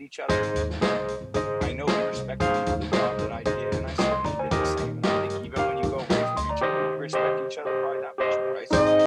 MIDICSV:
0, 0, Header, 1, 7, 480
1, 0, Start_track
1, 0, Tempo, 526778
1, 270, Time_signature, 4, 2, 24, 8
1, 8253, End_track
2, 0, Start_track
2, 0, Title_t, "Trumpet"
2, 0, Program_c, 0, 56
2, 7952, Note_on_c, 0, 75, 104
2, 8253, Note_off_c, 0, 75, 0
2, 8253, End_track
3, 0, Start_track
3, 0, Title_t, "Clean electric guitar"
3, 0, Program_c, 1, 27
3, 748, Note_on_c, 1, 68, 79
3, 753, Note_on_c, 1, 72, 92
3, 759, Note_on_c, 1, 75, 93
3, 858, Note_off_c, 1, 68, 0
3, 860, Note_off_c, 1, 72, 0
3, 863, Note_off_c, 1, 75, 0
3, 1706, Note_on_c, 1, 68, 65
3, 1712, Note_on_c, 1, 72, 70
3, 1720, Note_on_c, 1, 75, 72
3, 1817, Note_off_c, 1, 68, 0
3, 1820, Note_off_c, 1, 72, 0
3, 1824, Note_off_c, 1, 75, 0
3, 2668, Note_on_c, 1, 68, 76
3, 2676, Note_on_c, 1, 72, 89
3, 2681, Note_on_c, 1, 75, 85
3, 2778, Note_off_c, 1, 68, 0
3, 2782, Note_off_c, 1, 72, 0
3, 2785, Note_off_c, 1, 75, 0
3, 3632, Note_on_c, 1, 68, 70
3, 3638, Note_on_c, 1, 72, 73
3, 3640, Note_on_c, 1, 75, 77
3, 3740, Note_off_c, 1, 68, 0
3, 3743, Note_off_c, 1, 72, 0
3, 3745, Note_off_c, 1, 75, 0
3, 4591, Note_on_c, 1, 67, 77
3, 4596, Note_on_c, 1, 70, 74
3, 4601, Note_on_c, 1, 75, 84
3, 4700, Note_off_c, 1, 67, 0
3, 4703, Note_off_c, 1, 70, 0
3, 4705, Note_off_c, 1, 75, 0
3, 5555, Note_on_c, 1, 67, 73
3, 5563, Note_on_c, 1, 70, 76
3, 5565, Note_on_c, 1, 75, 86
3, 5662, Note_off_c, 1, 67, 0
3, 5666, Note_off_c, 1, 70, 0
3, 5667, Note_off_c, 1, 75, 0
3, 6514, Note_on_c, 1, 67, 76
3, 6520, Note_on_c, 1, 72, 81
3, 6526, Note_on_c, 1, 75, 82
3, 6622, Note_off_c, 1, 67, 0
3, 6624, Note_off_c, 1, 72, 0
3, 6628, Note_off_c, 1, 75, 0
3, 7474, Note_on_c, 1, 67, 68
3, 7479, Note_on_c, 1, 72, 79
3, 7486, Note_on_c, 1, 75, 75
3, 7581, Note_off_c, 1, 67, 0
3, 7584, Note_off_c, 1, 72, 0
3, 7587, Note_off_c, 1, 75, 0
3, 8253, End_track
4, 0, Start_track
4, 0, Title_t, "Tine electric piano"
4, 0, Program_c, 2, 4
4, 259, Note_on_c, 2, 68, 97
4, 265, Note_on_c, 2, 72, 86
4, 268, Note_on_c, 2, 44, 62
4, 276, Note_on_c, 2, 75, 106
4, 555, Note_off_c, 2, 68, 0
4, 558, Note_off_c, 2, 72, 0
4, 563, Note_off_c, 2, 75, 0
4, 740, Note_on_c, 2, 68, 78
4, 749, Note_on_c, 2, 72, 74
4, 757, Note_on_c, 2, 75, 91
4, 953, Note_off_c, 2, 44, 0
4, 1035, Note_off_c, 2, 68, 0
4, 1040, Note_off_c, 2, 72, 0
4, 1044, Note_off_c, 2, 75, 0
4, 1223, Note_on_c, 2, 68, 77
4, 1236, Note_on_c, 2, 72, 68
4, 1244, Note_on_c, 2, 75, 82
4, 1517, Note_off_c, 2, 68, 0
4, 1523, Note_off_c, 2, 72, 0
4, 1528, Note_off_c, 2, 75, 0
4, 1708, Note_on_c, 2, 68, 75
4, 1716, Note_on_c, 2, 72, 69
4, 1726, Note_on_c, 2, 75, 91
4, 2000, Note_off_c, 2, 68, 0
4, 2004, Note_off_c, 2, 72, 0
4, 2009, Note_off_c, 2, 75, 0
4, 2188, Note_on_c, 2, 68, 98
4, 2190, Note_on_c, 2, 72, 88
4, 2193, Note_on_c, 2, 44, 64
4, 2202, Note_on_c, 2, 77, 108
4, 2480, Note_off_c, 2, 68, 0
4, 2481, Note_off_c, 2, 72, 0
4, 2487, Note_off_c, 2, 77, 0
4, 2660, Note_on_c, 2, 68, 84
4, 2669, Note_on_c, 2, 72, 78
4, 2678, Note_on_c, 2, 75, 91
4, 2877, Note_off_c, 2, 44, 0
4, 2956, Note_off_c, 2, 68, 0
4, 2961, Note_off_c, 2, 72, 0
4, 2965, Note_off_c, 2, 75, 0
4, 3149, Note_on_c, 2, 68, 77
4, 3152, Note_on_c, 2, 72, 73
4, 3160, Note_on_c, 2, 75, 86
4, 3441, Note_off_c, 2, 68, 0
4, 3442, Note_off_c, 2, 72, 0
4, 3446, Note_off_c, 2, 75, 0
4, 3628, Note_on_c, 2, 87, 57
4, 3633, Note_on_c, 2, 79, 54
4, 3744, Note_off_c, 2, 87, 0
4, 3747, Note_off_c, 2, 79, 0
4, 3752, Note_on_c, 2, 84, 69
4, 3759, Note_on_c, 2, 75, 54
4, 3866, Note_off_c, 2, 84, 0
4, 3870, Note_off_c, 2, 75, 0
4, 3872, Note_on_c, 2, 82, 65
4, 3875, Note_on_c, 2, 74, 58
4, 3986, Note_off_c, 2, 82, 0
4, 3988, Note_off_c, 2, 74, 0
4, 4003, Note_on_c, 2, 80, 59
4, 4005, Note_on_c, 2, 72, 50
4, 4112, Note_on_c, 2, 67, 98
4, 4118, Note_on_c, 2, 51, 69
4, 4118, Note_on_c, 2, 70, 92
4, 4124, Note_on_c, 2, 75, 105
4, 4226, Note_off_c, 2, 80, 0
4, 4227, Note_off_c, 2, 72, 0
4, 4402, Note_off_c, 2, 67, 0
4, 4406, Note_off_c, 2, 70, 0
4, 4409, Note_off_c, 2, 75, 0
4, 4588, Note_on_c, 2, 67, 83
4, 4600, Note_on_c, 2, 70, 79
4, 4609, Note_on_c, 2, 75, 98
4, 4799, Note_off_c, 2, 51, 0
4, 4881, Note_off_c, 2, 67, 0
4, 4887, Note_off_c, 2, 70, 0
4, 4891, Note_off_c, 2, 75, 0
4, 5071, Note_on_c, 2, 67, 76
4, 5085, Note_on_c, 2, 70, 72
4, 5094, Note_on_c, 2, 77, 87
4, 5324, Note_off_c, 2, 77, 0
4, 5362, Note_off_c, 2, 67, 0
4, 5369, Note_off_c, 2, 70, 0
4, 5676, Note_on_c, 2, 87, 60
4, 5681, Note_on_c, 2, 79, 47
4, 5789, Note_off_c, 2, 87, 0
4, 5791, Note_off_c, 2, 79, 0
4, 5801, Note_on_c, 2, 84, 70
4, 5808, Note_on_c, 2, 75, 57
4, 5911, Note_off_c, 2, 84, 0
4, 5915, Note_off_c, 2, 75, 0
4, 5917, Note_on_c, 2, 82, 61
4, 5927, Note_on_c, 2, 74, 54
4, 6026, Note_on_c, 2, 67, 93
4, 6034, Note_on_c, 2, 72, 88
4, 6038, Note_on_c, 2, 51, 63
4, 6043, Note_on_c, 2, 75, 106
4, 6143, Note_off_c, 2, 82, 0
4, 6149, Note_off_c, 2, 74, 0
4, 6320, Note_off_c, 2, 67, 0
4, 6323, Note_off_c, 2, 72, 0
4, 6328, Note_off_c, 2, 75, 0
4, 6497, Note_on_c, 2, 67, 81
4, 6504, Note_on_c, 2, 72, 74
4, 6515, Note_on_c, 2, 75, 90
4, 6719, Note_off_c, 2, 51, 0
4, 6795, Note_off_c, 2, 67, 0
4, 6798, Note_off_c, 2, 72, 0
4, 6804, Note_off_c, 2, 75, 0
4, 6970, Note_on_c, 2, 67, 72
4, 6978, Note_on_c, 2, 72, 72
4, 6989, Note_on_c, 2, 75, 84
4, 7271, Note_off_c, 2, 67, 0
4, 7275, Note_off_c, 2, 72, 0
4, 7280, Note_off_c, 2, 75, 0
4, 7457, Note_on_c, 2, 67, 80
4, 7469, Note_on_c, 2, 72, 69
4, 7478, Note_on_c, 2, 75, 87
4, 7754, Note_off_c, 2, 67, 0
4, 7761, Note_off_c, 2, 72, 0
4, 7765, Note_off_c, 2, 75, 0
4, 7933, Note_on_c, 2, 63, 69
4, 7943, Note_on_c, 2, 44, 64
4, 7950, Note_on_c, 2, 68, 65
4, 7955, Note_on_c, 2, 72, 79
4, 8232, Note_off_c, 2, 63, 0
4, 8240, Note_off_c, 2, 68, 0
4, 8243, Note_off_c, 2, 72, 0
4, 8253, Note_off_c, 2, 44, 0
4, 8253, End_track
5, 0, Start_track
5, 0, Title_t, "Tonewheel organ"
5, 0, Program_c, 3, 16
5, 7954, Note_on_c, 3, 60, 59
5, 7956, Note_on_c, 3, 63, 77
5, 7958, Note_on_c, 3, 56, 69
5, 8253, Note_off_c, 3, 56, 0
5, 8253, Note_off_c, 3, 60, 0
5, 8253, Note_off_c, 3, 63, 0
5, 8253, End_track
6, 0, Start_track
6, 0, Title_t, "Upright bass"
6, 0, Program_c, 4, 32
6, 268, Note_on_c, 4, 32, 84
6, 495, Note_on_c, 4, 39, 82
6, 509, Note_off_c, 4, 32, 0
6, 682, Note_off_c, 4, 39, 0
6, 741, Note_on_c, 4, 36, 75
6, 1016, Note_off_c, 4, 36, 0
6, 1101, Note_on_c, 4, 32, 74
6, 1195, Note_off_c, 4, 32, 0
6, 1226, Note_on_c, 4, 32, 81
6, 1408, Note_off_c, 4, 32, 0
6, 1467, Note_on_c, 4, 39, 76
6, 1830, Note_off_c, 4, 39, 0
6, 1945, Note_on_c, 4, 36, 85
6, 2128, Note_off_c, 4, 36, 0
6, 2189, Note_on_c, 4, 32, 92
6, 2371, Note_off_c, 4, 32, 0
6, 2434, Note_on_c, 4, 39, 87
6, 2614, Note_off_c, 4, 39, 0
6, 2675, Note_on_c, 4, 36, 85
6, 2945, Note_off_c, 4, 36, 0
6, 3035, Note_on_c, 4, 32, 83
6, 3124, Note_off_c, 4, 32, 0
6, 3147, Note_on_c, 4, 32, 82
6, 3330, Note_off_c, 4, 32, 0
6, 3388, Note_on_c, 4, 39, 86
6, 3570, Note_off_c, 4, 39, 0
6, 3635, Note_on_c, 4, 36, 90
6, 3815, Note_off_c, 4, 36, 0
6, 3866, Note_on_c, 4, 38, 83
6, 4049, Note_off_c, 4, 38, 0
6, 4112, Note_on_c, 4, 39, 93
6, 4293, Note_off_c, 4, 39, 0
6, 4368, Note_on_c, 4, 46, 88
6, 4607, Note_off_c, 4, 46, 0
6, 4607, Note_on_c, 4, 43, 83
6, 4873, Note_off_c, 4, 43, 0
6, 4959, Note_on_c, 4, 39, 82
6, 5228, Note_off_c, 4, 39, 0
6, 5313, Note_on_c, 4, 39, 81
6, 5494, Note_off_c, 4, 39, 0
6, 5559, Note_on_c, 4, 46, 85
6, 5737, Note_off_c, 4, 46, 0
6, 5795, Note_on_c, 4, 38, 86
6, 5975, Note_off_c, 4, 38, 0
6, 7951, Note_on_c, 4, 32, 97
6, 8222, Note_off_c, 4, 32, 0
6, 8253, End_track
7, 0, Start_track
7, 0, Title_t, "Drums"
7, 268, Note_on_c, 9, 36, 98
7, 269, Note_on_c, 9, 42, 91
7, 359, Note_off_c, 9, 36, 0
7, 360, Note_off_c, 9, 42, 0
7, 391, Note_on_c, 9, 42, 52
7, 483, Note_off_c, 9, 42, 0
7, 508, Note_on_c, 9, 42, 77
7, 599, Note_off_c, 9, 42, 0
7, 636, Note_on_c, 9, 38, 31
7, 727, Note_off_c, 9, 38, 0
7, 746, Note_on_c, 9, 42, 77
7, 747, Note_on_c, 9, 38, 107
7, 837, Note_off_c, 9, 42, 0
7, 838, Note_off_c, 9, 38, 0
7, 987, Note_on_c, 9, 42, 54
7, 1078, Note_off_c, 9, 42, 0
7, 1223, Note_on_c, 9, 42, 68
7, 1228, Note_on_c, 9, 36, 71
7, 1314, Note_off_c, 9, 42, 0
7, 1319, Note_off_c, 9, 36, 0
7, 1469, Note_on_c, 9, 36, 86
7, 1471, Note_on_c, 9, 42, 60
7, 1561, Note_off_c, 9, 36, 0
7, 1563, Note_off_c, 9, 42, 0
7, 1708, Note_on_c, 9, 38, 98
7, 1708, Note_on_c, 9, 42, 84
7, 1799, Note_off_c, 9, 38, 0
7, 1799, Note_off_c, 9, 42, 0
7, 1960, Note_on_c, 9, 42, 72
7, 2051, Note_off_c, 9, 42, 0
7, 2191, Note_on_c, 9, 36, 99
7, 2193, Note_on_c, 9, 42, 97
7, 2282, Note_off_c, 9, 36, 0
7, 2284, Note_off_c, 9, 42, 0
7, 2314, Note_on_c, 9, 42, 51
7, 2406, Note_off_c, 9, 42, 0
7, 2427, Note_on_c, 9, 42, 69
7, 2433, Note_on_c, 9, 36, 86
7, 2518, Note_off_c, 9, 42, 0
7, 2524, Note_off_c, 9, 36, 0
7, 2550, Note_on_c, 9, 38, 28
7, 2641, Note_off_c, 9, 38, 0
7, 2667, Note_on_c, 9, 42, 82
7, 2669, Note_on_c, 9, 38, 107
7, 2758, Note_off_c, 9, 42, 0
7, 2760, Note_off_c, 9, 38, 0
7, 2905, Note_on_c, 9, 36, 80
7, 2906, Note_on_c, 9, 42, 56
7, 2996, Note_off_c, 9, 36, 0
7, 2997, Note_off_c, 9, 42, 0
7, 3147, Note_on_c, 9, 42, 71
7, 3149, Note_on_c, 9, 36, 70
7, 3238, Note_off_c, 9, 42, 0
7, 3241, Note_off_c, 9, 36, 0
7, 3391, Note_on_c, 9, 36, 89
7, 3391, Note_on_c, 9, 42, 58
7, 3482, Note_off_c, 9, 36, 0
7, 3483, Note_off_c, 9, 42, 0
7, 3519, Note_on_c, 9, 38, 34
7, 3610, Note_off_c, 9, 38, 0
7, 3633, Note_on_c, 9, 38, 93
7, 3633, Note_on_c, 9, 42, 84
7, 3724, Note_off_c, 9, 38, 0
7, 3724, Note_off_c, 9, 42, 0
7, 3868, Note_on_c, 9, 36, 89
7, 3877, Note_on_c, 9, 42, 71
7, 3959, Note_off_c, 9, 36, 0
7, 3969, Note_off_c, 9, 42, 0
7, 4111, Note_on_c, 9, 42, 91
7, 4112, Note_on_c, 9, 36, 106
7, 4202, Note_off_c, 9, 42, 0
7, 4203, Note_off_c, 9, 36, 0
7, 4237, Note_on_c, 9, 42, 51
7, 4328, Note_off_c, 9, 42, 0
7, 4349, Note_on_c, 9, 42, 72
7, 4440, Note_off_c, 9, 42, 0
7, 4586, Note_on_c, 9, 42, 76
7, 4588, Note_on_c, 9, 38, 101
7, 4677, Note_off_c, 9, 42, 0
7, 4679, Note_off_c, 9, 38, 0
7, 4828, Note_on_c, 9, 42, 56
7, 4919, Note_off_c, 9, 42, 0
7, 5066, Note_on_c, 9, 42, 74
7, 5070, Note_on_c, 9, 36, 73
7, 5157, Note_off_c, 9, 42, 0
7, 5161, Note_off_c, 9, 36, 0
7, 5313, Note_on_c, 9, 36, 86
7, 5315, Note_on_c, 9, 42, 56
7, 5404, Note_off_c, 9, 36, 0
7, 5406, Note_off_c, 9, 42, 0
7, 5444, Note_on_c, 9, 38, 32
7, 5535, Note_off_c, 9, 38, 0
7, 5558, Note_on_c, 9, 38, 98
7, 5558, Note_on_c, 9, 42, 84
7, 5649, Note_off_c, 9, 38, 0
7, 5649, Note_off_c, 9, 42, 0
7, 5804, Note_on_c, 9, 42, 68
7, 5895, Note_off_c, 9, 42, 0
7, 7952, Note_on_c, 9, 36, 106
7, 7952, Note_on_c, 9, 42, 105
7, 8043, Note_off_c, 9, 36, 0
7, 8043, Note_off_c, 9, 42, 0
7, 8076, Note_on_c, 9, 42, 55
7, 8168, Note_off_c, 9, 42, 0
7, 8194, Note_on_c, 9, 42, 76
7, 8253, Note_off_c, 9, 42, 0
7, 8253, End_track
0, 0, End_of_file